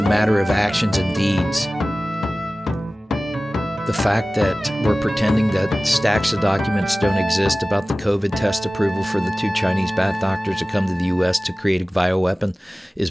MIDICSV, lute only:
0, 0, Header, 1, 2, 480
1, 0, Start_track
1, 0, Tempo, 434153
1, 546, Time_signature, 6, 3, 24, 8
1, 14405, End_track
2, 0, Start_track
2, 0, Title_t, "Lute"
2, 0, Program_c, 0, 24
2, 64, Note_on_c, 0, 54, 89
2, 303, Note_off_c, 0, 54, 0
2, 308, Note_on_c, 0, 55, 90
2, 538, Note_off_c, 0, 55, 0
2, 542, Note_on_c, 0, 54, 92
2, 792, Note_off_c, 0, 54, 0
2, 795, Note_on_c, 0, 52, 82
2, 1037, Note_off_c, 0, 52, 0
2, 1041, Note_on_c, 0, 50, 74
2, 1278, Note_off_c, 0, 50, 0
2, 1282, Note_on_c, 0, 49, 88
2, 1437, Note_off_c, 0, 49, 0
2, 1450, Note_on_c, 0, 49, 65
2, 1584, Note_off_c, 0, 49, 0
2, 1597, Note_on_c, 0, 49, 71
2, 1758, Note_off_c, 0, 49, 0
2, 1782, Note_on_c, 0, 50, 80
2, 1996, Note_off_c, 0, 50, 0
2, 2000, Note_on_c, 0, 52, 76
2, 2965, Note_off_c, 0, 52, 0
2, 2978, Note_on_c, 0, 52, 73
2, 3190, Note_off_c, 0, 52, 0
2, 3442, Note_on_c, 0, 50, 68
2, 3662, Note_off_c, 0, 50, 0
2, 3689, Note_on_c, 0, 49, 70
2, 3925, Note_off_c, 0, 49, 0
2, 3930, Note_on_c, 0, 52, 73
2, 4158, Note_off_c, 0, 52, 0
2, 4172, Note_on_c, 0, 52, 83
2, 4387, Note_off_c, 0, 52, 0
2, 4402, Note_on_c, 0, 55, 83
2, 4880, Note_on_c, 0, 52, 85
2, 4893, Note_off_c, 0, 55, 0
2, 5125, Note_off_c, 0, 52, 0
2, 5139, Note_on_c, 0, 50, 76
2, 5374, Note_off_c, 0, 50, 0
2, 5383, Note_on_c, 0, 49, 69
2, 5594, Note_off_c, 0, 49, 0
2, 5618, Note_on_c, 0, 49, 81
2, 5749, Note_off_c, 0, 49, 0
2, 5762, Note_on_c, 0, 49, 63
2, 5893, Note_off_c, 0, 49, 0
2, 5907, Note_on_c, 0, 49, 73
2, 6053, Note_off_c, 0, 49, 0
2, 6067, Note_on_c, 0, 49, 77
2, 6305, Note_off_c, 0, 49, 0
2, 6309, Note_on_c, 0, 50, 83
2, 6544, Note_off_c, 0, 50, 0
2, 6549, Note_on_c, 0, 49, 81
2, 6800, Note_off_c, 0, 49, 0
2, 6809, Note_on_c, 0, 52, 77
2, 7027, Note_off_c, 0, 52, 0
2, 7040, Note_on_c, 0, 52, 86
2, 7286, Note_off_c, 0, 52, 0
2, 7286, Note_on_c, 0, 55, 89
2, 7522, Note_off_c, 0, 55, 0
2, 7535, Note_on_c, 0, 55, 86
2, 7749, Note_off_c, 0, 55, 0
2, 7771, Note_on_c, 0, 57, 82
2, 8679, Note_off_c, 0, 57, 0
2, 9207, Note_on_c, 0, 57, 92
2, 13372, Note_off_c, 0, 57, 0
2, 14405, End_track
0, 0, End_of_file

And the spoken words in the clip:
matter of actions and deeds. The fact that we're pretending that stacks of documents don't exist about the COVID test approval for the two Chinese bat doctors that come to the U.S. to create a bioweapon is